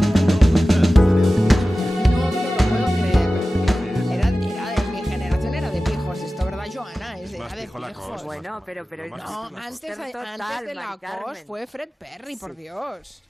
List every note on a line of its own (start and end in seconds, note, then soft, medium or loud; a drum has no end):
0.00 0.64 E3 medium
0.00 0.64 B3 medium
0.00 0.65 D4 medium
0.00 0.37 E4 loud
0.00 0.39 G#4 loud
0.00 0.65 G#4 medium
0.00 0.37 E5 loud
0.00 snare medium
0.14 0.37 F#2 loud
0.14 snare medium
0.14 muted conga medium
0.28 snare medium
0.41 0.64 E2 medium
0.41 kick loud
0.41 snare medium
0.41 high conga medium
0.55 snare medium
0.69 0.91 F2 loud
0.69 snare loud
0.69 high conga medium
0.83 snare medium
0.95 1.29 F#2 medium
0.95 3.09 F#3 medium
0.95 3.10 E4 medium
0.95 4.19 F#4 medium
0.95 3.10 G#4 medium
0.95 3.10 A4 medium
0.95 3.11 B4 medium
0.95 4.19 F#5 loud
0.95 kick loud
0.95 closed hi-hat medium
0.95 muted conga soft
1.23 open hi-hat medium
1.23 muted conga soft
1.37 1.48 A2 loud
1.50 1.73 F#2 medium
1.50 kick loud
1.50 snare loud
1.50 clap loud
1.50 closed hi-hat medium
1.50 high conga loud
1.77 open hi-hat medium
1.77 low conga medium
2.05 2.27 E2 loud
2.05 kick loud
2.05 closed hi-hat medium
2.05 muted conga medium
2.31 open hi-hat medium
2.31 muted conga medium
2.59 2.82 A2 medium
2.59 kick loud
2.59 snare loud
2.59 clap loud
2.59 closed hi-hat medium
2.59 high conga medium
2.87 3.09 F2 loud
2.87 open hi-hat medium
2.87 high conga medium
3.13 3.36 F#2 loud
3.13 5.28 F#3 medium
3.13 5.28 E4 medium
3.13 5.28 G#4 medium
3.13 5.29 A4 medium
3.13 5.29 B4 loud
3.13 kick loud
3.13 closed hi-hat medium
3.13 muted conga medium
3.41 open hi-hat medium
3.41 muted conga soft
3.55 3.66 F#2 loud
3.68 kick loud
3.68 snare loud
3.68 clap medium
3.68 closed hi-hat medium
3.68 high conga loud
3.95 4.17 B2 medium
3.95 open hi-hat medium
3.95 low conga medium
4.22 4.45 F#2 medium
4.22 5.30 G#4 medium
4.22 5.30 G#5 medium
4.22 kick loud
4.22 closed hi-hat medium
4.22 muted conga medium
4.50 open hi-hat medium
4.50 muted conga medium
4.77 kick loud
4.77 snare loud
4.77 clap loud
4.77 closed hi-hat medium
4.77 high conga medium
5.04 5.28 C#2 loud
5.04 open hi-hat medium
5.04 high conga medium
5.30 5.65 D2 loud
5.30 7.45 D3 medium
5.30 7.45 A3 medium
5.30 7.46 F#4 medium
5.30 9.09 A4 medium
5.30 7.46 C#5 loud
5.30 9.09 A5 medium
5.30 kick loud
5.30 closed hi-hat medium
5.30 muted conga soft
5.59 open hi-hat medium
5.59 muted conga soft
5.74 5.84 E2 loud
5.86 6.09 D2 medium
5.86 kick loud
5.86 snare loud
5.86 clap loud
5.86 closed hi-hat medium
5.86 high conga medium
6.14 open hi-hat medium
6.14 low conga medium
6.40 6.63 C#2 medium
6.40 kick loud
6.40 closed hi-hat medium
6.40 muted conga medium
6.68 open hi-hat medium
6.68 muted conga medium
6.95 7.18 E2 medium
6.95 kick loud
6.95 snare loud
6.95 clap medium
6.95 closed hi-hat medium
6.95 high conga medium
7.22 7.45 C#2 medium
7.22 open hi-hat medium
7.22 high conga medium
7.49 7.72 D2 loud
7.49 9.64 D3 medium
7.49 9.64 A3 medium
7.49 7.57 E4 medium
7.49 9.65 B4 medium
7.49 kick loud
7.49 closed hi-hat medium
7.49 muted conga medium
7.58 9.68 F#4 medium
7.77 open hi-hat medium
7.77 muted conga soft
7.92 8.02 D2 loud
8.04 kick loud
8.04 snare loud
8.04 clap medium
8.04 closed hi-hat medium
8.04 high conga medium
8.32 8.54 F#2 medium
8.32 open hi-hat medium
8.32 low conga medium
8.59 8.81 D2 medium
8.59 kick loud
8.59 snare medium
8.59 muted conga medium
8.72 snare medium
8.85 high tom medium
8.85 muted conga medium
9.13 9.67 E4 medium
9.13 9.66 E5 loud
9.13 kick loud
9.13 mid tom medium
9.13 high conga medium
9.40 9.64 C#2 loud
9.40 floor tom loud
9.40 high conga medium
9.54 floor tom medium